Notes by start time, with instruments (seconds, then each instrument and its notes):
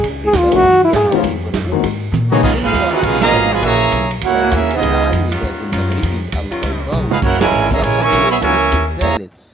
0.04 upright bass C#2, kick, ride
0.25 trombone G#4
0.33 upright bass D#2, kick, snare, hi-hat pedal, ride
0.37 trombone F4
0.43 upright bass C#2
0.51 upright bass B1, grand piano E3 G#3 A#3 C#4 F#4, ride
0.55 trombone F#4
0.63 upright bass F#2, kick
0.84 trombone E4
0.93 upright bass G#2, trombone G#4, kick, snare, hi-hat pedal, ride
1.04 upright bass F#2
1.12 upright bass E2, grand piano D#3 G#3 B3 C#4 F4, ride
1.23 upright bass F2, kick, ride
1.53 upright bass F#2, kick, snare, hi-hat pedal, ride
1.63 upright bass F2
1.72 upright bass C#2, grand piano D#3 G#3 A#3 C4 F#4
1.83 upright bass G#2, kick, ride
2.12 upright bass A#2, hi-hat pedal, high tom
2.30 grand piano D#3 G#3 B3 C#4 G#4, trumpet section A#3 D#4 F#4 C#5, trombone section C#4, mid tom
2.43 upright bass C#2, trombone section G#3 B3 D#4, trumpet section B3 F4 G#4 D#5, kick, crash
2.52 upright bass B1
2.61 upright bass G#1, trombone section G#3 B3 F4, trumpet section D#4 G#4 B4 F5
2.73 upright bass D#2, kick, hi-hat pedal, ride
2.91 saxophone section D#3 B3 C#4 F4, trumpet section D#4 G#4 B4 F#5, trombone section F#4
3.03 upright bass B1, trombone section G#3 B3 F4, trumpet section D#4 G#4 B4 F5, kick, ride
3.21 trombone section B2 F3 A#3, trumpet section G#4 D#5 F5 A#5, snare, ride
3.31 upright bass G#1, saxophone section D#3 B3 C#4 F4, hi-hat pedal
3.51 trombone section B2 F3 G#3, trumpet section F4 B4 D#5 G#5
3.61 upright bass A#1, trombone section C#3 E3 A#3, saxophone section E3 G#3 A#3 F#4, trumpet section G#4 C#5 E5 A#5, kick, ride
3.92 upright bass B1, kick, hi-hat pedal, ride
4.11 ride
4.21 upright bass C#2, trombone section A#3 C#4 F#4, trumpet section E4 A#4 C#5 F#5, kick, ride
4.41 saxophone section E3 G#3 A#3 F#4
4.52 upright bass D#2, trombone section A#3 C#4 E4, kick, hi-hat pedal, ride
4.56 trumpet section C#4 G#4 A#4 E5
4.70 trombone section B3, ride
4.75 trombone section G#3 D#4, trumpet section B3 F4 G#4 D#5
4.82 upright bass C#2, kick, ride
5.12 upright bass F2, kick, hi-hat pedal, ride
5.32 saxophone section D#3 B3 C#4 F4, ride
5.42 upright bass D#2, kick
5.71 upright bass F#2, saxophone section D#3 B3 C#4 F4, kick, hi-hat pedal, ride
5.91 ride
6.02 upright bass F2, kick, ride
6.32 upright bass D#2, kick, hi-hat pedal, ride
6.50 saxophone section D#3 B3 C#4 F4, muted upright bass stroke, ride
6.62 upright bass C#2, kick, ride
6.92 upright bass B1, saxophone section D#3 B3 C#4 G#4, hi-hat pedal, mid tom
7.02 upright bass G#1
7.11 upright bass F1, trombone section G#3 B3 F4, trumpet section D#4 G#4 B4 F5, mid tom
7.22 upright bass F#1, trombone section A#3 C#4 F#4, trumpet section E4 A#4 C#5 F#5, kick, crash
7.39 trombone section C#3 E3 G#3, saxophone section E3 G#3 A#3 F#4, trumpet section E4 A#4 C#5 G#5, snare, ride
7.52 upright bass G#1, hi-hat pedal
7.71 trombone section C#3 E3 A#3, trumpet section G#4 C#5 E5 A#5, kick, ride
7.82 upright bass A#1, trombone section C#3 E3 G#3, trumpet section E4 A#4 C#5 G#5, kick, ride
8.00 trombone section E3 A#3 C#4, trumpet section A#4 E5 G#5 C#6
8.12 upright bass B1, saxophone section E3 G#3 A#3 F#4, kick, hi-hat pedal, ride
8.30 trombone section B3, trumpet section G#4 C#5 E5 B5, ride
8.40 upright bass C#2, trombone section E3 A#3 C#4, saxophone section E3 G#3 A#3 F#4, trumpet section A#4 E5 G#5 C#6, kick, ride
8.72 upright bass D#2, kick, hi-hat pedal, ride
9.00 upright bass E2, trombone section C#3 E3 A#3, trumpet section G#4 C#5 E5 A#5, kick, ride